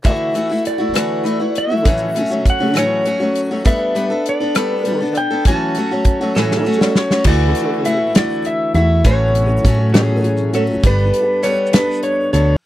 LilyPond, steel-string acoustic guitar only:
\new Staff \with { instrumentName = "Steel-string acoustic guitar" } { \time 6/8 \key d \lydian \tempo 4. = 67 <d e a e' fis'>8 <e a e' fis'>16 <a e' fis'>8 <a e' fis'>16 <d e a e' fis'>8 <e a e' fis'>16 <a e' fis'>8 <a e' fis'>16 | <a, e fis a cis' fis'>8 <fis a cis' fis'>16 <fis a cis' fis'>8 <fis a cis' fis'>16 <a, e fis a cis' fis'>8 <fis a cis' fis'>16 <fis a cis' fis'>8 <fis a cis' fis'>16 | <g b d' a'>8 <g b d' a'>16 <b d' a'>8 <b d' a'>16 <g b d' a'>8 <g b d' a'>16 <b d' a'>8 <b d' a'>16 | <a, e fis a cis' fis'>8 <fis a cis' fis'>16 <fis a cis' fis'>8 <fis a cis' fis'>16 <a, e fis a cis' fis'>8 <fis a cis' fis'>16 <fis a cis' fis'>8 <fis a cis' fis'>16 |
<d e a e' fis'>4 <e a e' fis'>8 <d e a e' fis'>4 <a e' fis'>8 | <a, e fis a cis' fis'>4 <fis a cis' fis'>8 <a, e fis a cis' fis'>4 <fis a cis' fis'>8 | <g b d' a'>4 <g b d' a'>8 <g b d' a'>4 <b d' a'>8 | }